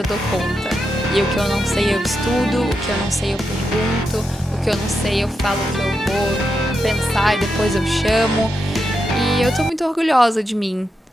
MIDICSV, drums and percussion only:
0, 0, Header, 1, 2, 480
1, 0, Start_track
1, 0, Tempo, 669643
1, 38, Time_signature, 4, 2, 24, 8
1, 6949, End_track
2, 0, Start_track
2, 0, Title_t, "Drums"
2, 33, Note_on_c, 9, 46, 59
2, 34, Note_on_c, 9, 36, 100
2, 105, Note_off_c, 9, 46, 0
2, 106, Note_off_c, 9, 36, 0
2, 509, Note_on_c, 9, 46, 56
2, 512, Note_on_c, 9, 38, 106
2, 581, Note_off_c, 9, 46, 0
2, 583, Note_off_c, 9, 38, 0
2, 990, Note_on_c, 9, 46, 55
2, 1061, Note_off_c, 9, 46, 0
2, 1469, Note_on_c, 9, 46, 54
2, 1471, Note_on_c, 9, 38, 99
2, 1540, Note_off_c, 9, 46, 0
2, 1543, Note_off_c, 9, 38, 0
2, 1950, Note_on_c, 9, 36, 109
2, 1950, Note_on_c, 9, 49, 93
2, 2022, Note_off_c, 9, 36, 0
2, 2022, Note_off_c, 9, 49, 0
2, 2430, Note_on_c, 9, 46, 55
2, 2432, Note_on_c, 9, 38, 108
2, 2501, Note_off_c, 9, 46, 0
2, 2504, Note_off_c, 9, 38, 0
2, 2910, Note_on_c, 9, 46, 53
2, 2981, Note_off_c, 9, 46, 0
2, 3387, Note_on_c, 9, 46, 50
2, 3390, Note_on_c, 9, 38, 99
2, 3459, Note_off_c, 9, 46, 0
2, 3462, Note_off_c, 9, 38, 0
2, 3869, Note_on_c, 9, 36, 100
2, 3869, Note_on_c, 9, 46, 60
2, 3941, Note_off_c, 9, 36, 0
2, 3941, Note_off_c, 9, 46, 0
2, 4351, Note_on_c, 9, 46, 59
2, 4353, Note_on_c, 9, 38, 110
2, 4422, Note_off_c, 9, 46, 0
2, 4425, Note_off_c, 9, 38, 0
2, 4832, Note_on_c, 9, 46, 60
2, 4904, Note_off_c, 9, 46, 0
2, 5311, Note_on_c, 9, 46, 53
2, 5314, Note_on_c, 9, 38, 95
2, 5383, Note_off_c, 9, 46, 0
2, 5386, Note_off_c, 9, 38, 0
2, 5793, Note_on_c, 9, 49, 90
2, 5794, Note_on_c, 9, 36, 108
2, 5865, Note_off_c, 9, 49, 0
2, 5866, Note_off_c, 9, 36, 0
2, 6273, Note_on_c, 9, 46, 52
2, 6276, Note_on_c, 9, 38, 104
2, 6345, Note_off_c, 9, 46, 0
2, 6347, Note_off_c, 9, 38, 0
2, 6761, Note_on_c, 9, 46, 55
2, 6832, Note_off_c, 9, 46, 0
2, 6949, End_track
0, 0, End_of_file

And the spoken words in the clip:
eu dou conta. E o que eu não sei eu estudo, o que eu não sei eu pergunto, o que eu não sei eu falo que eu vou pensar e depois eu chamo. E eu tô muito orgulhosa de mim.